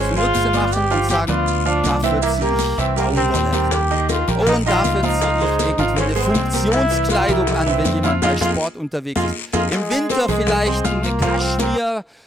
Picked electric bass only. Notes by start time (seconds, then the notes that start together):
Already playing: G#1
0.35 G1
1.28 D2
1.85 C2
2.78 C2
3.34 D#2
4.28 A#1
4.84 C#2
5.78 G#1
6.35 C2
7.28 C2
7.85 F2
8.22 F2
8.41 F2
9.16 F2
9.53 F2
10.28 C2
10.85 C2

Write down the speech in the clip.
zunutze machen und sagen, dafür ziehe ich Baumwolle an. Und dafür ziehe ich irgendwie eine Funktionskleidung an, wenn jemand bei Sport unterwegs ist. Im Winter vielleicht eine Kaschmir,